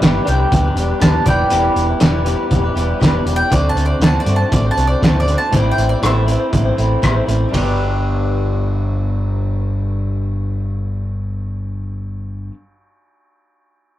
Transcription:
Already playing: mandolin E5
0.01 fingered electric bass G1, steel-string acoustic guitar G3 D4 G4 B4, clean electric guitar B3, snare, closed hi-hat
0.26 fingered electric bass C2, clean electric guitar G2 D3 B3, steel-string acoustic guitar G3 D4 G4 B4, mandolin G5, closed hi-hat
0.38 steel-string acoustic guitar D4 G4 B4
0.51 fingered electric bass D2, clean electric guitar G3 B3 D4 G4, kick, closed hi-hat
0.63 steel-string acoustic guitar D4 G4 B4
0.75 fingered electric bass E1, steel-string acoustic guitar G3 D4 G4 B4, clean electric guitar B3, closed hi-hat
0.87 steel-string acoustic guitar D4 G4 B4
1.00 fingered electric bass D#2, clean electric guitar G2 D3 B3, steel-string acoustic guitar G3 D4 G4 B4, mandolin A5, kick, snare, closed hi-hat
1.14 steel-string acoustic guitar D4 G4 B4
1.25 fingered electric bass E1, clean electric guitar E2 B2 E3 B3, steel-string acoustic guitar G3 E4 G4 B4, mandolin D5 G5, kick, closed hi-hat
1.49 fingered electric bass E1, clean electric guitar E2 B2 B3, steel-string acoustic guitar E3 G3 E4 G4 B4, closed hi-hat
1.75 fingered electric bass E1, clean electric guitar E3 G3 B3 G4, closed hi-hat
1.86 steel-string acoustic guitar E4 G4 B4
2.00 fingered electric bass E1, steel-string acoustic guitar E3 G3 E4 G4 B4, clean electric guitar B3, snare, closed hi-hat
2.25 clean electric guitar E2 B2 E3 B3, steel-string acoustic guitar G3 E4 G4 B4, closed hi-hat
2.49 fingered electric bass E1, clean electric guitar E3 G3 B3 G4, kick, closed hi-hat
2.63 steel-string acoustic guitar E4 G4 B4
2.75 fingered electric bass E1, clean electric guitar E3 B3, steel-string acoustic guitar G3 E4 G4 B4, closed hi-hat
2.87 steel-string acoustic guitar G4 B4
2.91 steel-string acoustic guitar E4
3.00 fingered electric bass E1, clean electric guitar E2 B2 B3, steel-string acoustic guitar E3 G3 E4 G4 B4, kick, snare, closed hi-hat
3.13 steel-string acoustic guitar E4 G4 B4
3.25 fingered electric bass E1, clean electric guitar E3 B3, steel-string acoustic guitar G3 E4 G4 B4, closed hi-hat
3.36 mandolin G5
3.50 fingered electric bass D2, steel-string acoustic guitar D3 A3 C4 F#4 C5, mandolin D5, kick, closed hi-hat
3.69 mandolin A5
3.75 fingered electric bass D2, clean electric guitar A3 C4 F#4, closed hi-hat
3.86 steel-string acoustic guitar C5, mandolin D5
3.90 steel-string acoustic guitar C4 F#4
4.00 fingered electric bass D2, steel-string acoustic guitar D3 A3 C4 F#4 C5, snare, closed hi-hat
4.04 mandolin A5
4.20 mandolin D5
4.26 fingered electric bass G2, clean electric guitar D3, steel-string acoustic guitar A3 C4 F#4 C5, closed hi-hat
4.36 steel-string acoustic guitar C5, mandolin A5
4.41 steel-string acoustic guitar C4 F#4
4.50 fingered electric bass A1, clean electric guitar D3 A3 C4 F#4, mandolin D5, kick, closed hi-hat
4.65 steel-string acoustic guitar C4 F#4 C5
4.71 mandolin A5
4.76 fingered electric bass C2, steel-string acoustic guitar A3 C4 F#4 C5, closed hi-hat
4.87 steel-string acoustic guitar C5, mandolin D5
4.92 steel-string acoustic guitar C4 F#4
5.03 fingered electric bass D2, steel-string acoustic guitar D3 A3 C4 F#4 C5, mandolin A5, kick, snare, closed hi-hat
5.16 steel-string acoustic guitar F#4 C5
5.20 steel-string acoustic guitar C4, mandolin D5
5.26 steel-string acoustic guitar A3 C4, clean electric guitar F#4, closed hi-hat
5.31 steel-string acoustic guitar F#4 C5
5.38 mandolin A5
5.53 fingered electric bass A1, steel-string acoustic guitar A2 E3 A3 C4 E4 C5, mandolin D5, kick, closed hi-hat
5.71 mandolin G5
5.76 fingered electric bass A1, clean electric guitar A3 C4 E4, closed hi-hat
5.89 steel-string acoustic guitar C4 E4 C5, mandolin D5
5.94 steel-string acoustic guitar A3
6.02 fingered electric bass A1, steel-string acoustic guitar A2 E3 A3 C4 E4 C5, mandolin E5, cross-stick, closed hi-hat
6.26 clean electric guitar A2 E3, steel-string acoustic guitar A3 C4 E4 C5, closed hi-hat
6.38 steel-string acoustic guitar A3 C4 E4 C5
6.51 fingered electric bass A1, clean electric guitar E3 A3 C4 E4, kick, closed hi-hat
6.64 steel-string acoustic guitar A3 C4 E4 C5
6.77 fingered electric bass A1, steel-string acoustic guitar A3 C4 E4 C5, closed hi-hat
7.02 fingered electric bass A1, steel-string acoustic guitar A2 E3 A3 C4 E4 C5, kick, cross-stick, closed hi-hat
7.14 steel-string acoustic guitar A3 C4 E4 C5
7.27 fingered electric bass A1, steel-string acoustic guitar A3 C4 E4 C5, closed hi-hat
7.49 clean electric guitar G2 D3, steel-string acoustic guitar G3
7.53 fingered electric bass G1, clean electric guitar G3 B3, steel-string acoustic guitar D4, kick, ride
7.58 steel-string acoustic guitar G4
7.63 steel-string acoustic guitar B4

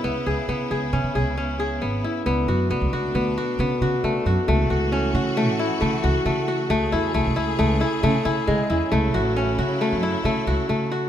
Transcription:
Already playing: string section C#3 B3 E4, kora E4 G#4
0.04 upright bass C#2, kora B3
0.26 upright bass C#2, kora G#4
0.48 upright bass C#3, kora B3
0.71 upright bass C#2, kora G#4
0.93 upright bass C#3, kora C#4
1.15 upright bass C#2, kora G#4
1.37 kora C#4
1.60 kora G#4
1.82 upright bass G#1, kora B3
2.04 kora E4
2.26 upright bass C#2, string section B2 A3 D4, kora B3
2.48 upright bass F#2, kora F#4
2.70 upright bass C#2, kora B3
2.81 upright bass C#2
2.93 upright bass C#2, kora F#4
3.15 upright bass D2, kora B3
3.38 kora F#4
3.59 upright bass C#3, kora B3
3.81 upright bass C#3, kora F#4
4.04 upright bass C#3, kora A3
4.26 upright bass F#2, kora F#4
4.47 upright bass C#2, string section E3 F#4, kora A3
4.70 upright bass C#2, kora F#4
4.92 kora C#4
5.14 upright bass C#3, kora F#4
5.37 kora A3
5.48 upright bass A2
5.59 kora E4
5.81 upright bass C#3, kora A3
6.04 upright bass C#2, kora F#4
6.25 upright bass C#3, kora A3
6.48 kora F#4
6.70 upright bass C#2, string section C#3 G#4, kora A3
6.92 upright bass E2, kora E4
7.14 upright bass C#2, kora A3
7.26 upright bass C#2
7.36 upright bass C#2, kora E4
7.59 upright bass C#2, kora A3
7.81 kora E4
8.03 upright bass C#3, kora A3
8.25 upright bass C#3, kora E4
8.47 upright bass C#3, kora G#3
8.70 upright bass E2, kora E4
8.91 upright bass C#2, string section F#3 E4, kora A3
9.14 upright bass A1, kora F#4
9.36 kora C#4
9.58 upright bass C#3, kora F#4
9.81 kora A3
9.92 upright bass F#2
10.03 kora E4
10.24 upright bass C#3, kora A3
10.47 upright bass C#2, kora F#4
10.69 upright bass C#3, kora A3
10.92 kora F#4

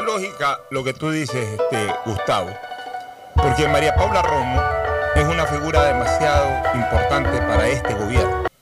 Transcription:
0.00 charango D5
0.07 charango D5
1.28 charango A4 D5
1.59 charango B4 E5
1.73 charango D5 G5
1.88 charango F#5 B5
2.18 charango D5 F#5
2.25 charango F#5
2.33 charango F#5
2.40 charango F#5
2.47 charango F#5
2.55 charango F#5
2.63 charango F#5
2.71 charango F#5
2.78 charango F#5
2.86 charango F#5
2.93 charango F#5
3.36 charango A#4 C#5 F#5, quena F#5, bombo low
3.66 charango A#4 C#5 F#5, quena E5, bombo rim
3.81 charango C#5 F#5, quena F#5
3.96 charango A#4 C#5 F#5, quena A5, bombo low
4.26 charango A#4 C#5 F#5, quena A#5, bombo rim
4.41 charango C#5 F#5, quena F#5
4.55 charango A4 D5 F#5, bombo low
4.71 quena E5
4.85 charango A4 D5 F#5, quena D5, bombo rim
5.02 charango D5 F#5
5.15 charango A4 D5 F#5, bombo low
5.45 charango A4 D5 F#5, bombo rim
5.61 charango D5 F#5
5.75 charango E4 B4 E5 B5, quena F#5, bombo low
6.05 charango E4 E5 G5 B5, quena E5, bombo rim
6.20 charango E4 E5 B5, quena F#5
6.34 charango E4 E5 G5 B5, quena G5, bombo low
6.63 charango E4 E5 G5, quena E5, bombo rim
6.67 charango B5
6.79 charango E4 E5 B5, quena F#5
6.94 charango B4 D5 F#5, bombo low
7.10 quena E4 E5
7.25 quena D4 D5, charango B4 D5 F#5, bombo rim, bombo low
7.40 charango D5 F#5, bombo low
7.55 charango B4 D5 F#5, bombo low
7.85 charango B4 D5 F#5, bombo rim
8.00 charango D5 F#5
8.15 quena F#4 F#5, charango A#4 C#5 F#5, bombo low
8.44 charango A#4, quena E5

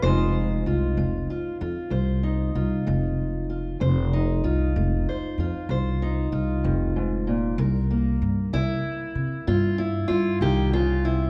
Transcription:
0.02 upright bass F1, steel-string acoustic guitar F2 G#3 D#4 C5
0.07 steel-string acoustic guitar F4
0.66 upright bass C2, steel-string acoustic guitar F4
0.97 upright bass F1, steel-string acoustic guitar G#3
1.30 steel-string acoustic guitar F4
1.61 upright bass F2, steel-string acoustic guitar F4
1.90 upright bass C2, steel-string acoustic guitar F2 C5
2.23 steel-string acoustic guitar D#4
2.55 upright bass C2, steel-string acoustic guitar F4
2.87 upright bass F1, steel-string acoustic guitar G#3
3.50 steel-string acoustic guitar F4
3.80 upright bass F1, steel-string acoustic guitar F2 C5
4.13 steel-string acoustic guitar D#4
4.44 upright bass C2, steel-string acoustic guitar F4
4.76 upright bass F1, steel-string acoustic guitar G#3
5.09 steel-string acoustic guitar C5
5.38 upright bass F2, steel-string acoustic guitar F4
5.69 upright bass C2, steel-string acoustic guitar F2 C5
6.02 steel-string acoustic guitar D#4
6.32 upright bass C2, steel-string acoustic guitar F4
6.64 upright bass F1, steel-string acoustic guitar G2
6.96 steel-string acoustic guitar G#2
7.27 steel-string acoustic guitar A#2
7.58 upright bass C2, steel-string acoustic guitar C3 A#4
7.91 steel-string acoustic guitar A#3
8.22 upright bass G2
8.53 upright bass C2, steel-string acoustic guitar G3 E4
9.15 upright bass C3
9.47 upright bass G2, steel-string acoustic guitar C3 F4
9.78 steel-string acoustic guitar E4
10.08 upright bass G2, steel-string acoustic guitar F4
10.41 upright bass C2, steel-string acoustic guitar D#3 G4
10.73 steel-string acoustic guitar C#3 F4
11.05 steel-string acoustic guitar C3 E4

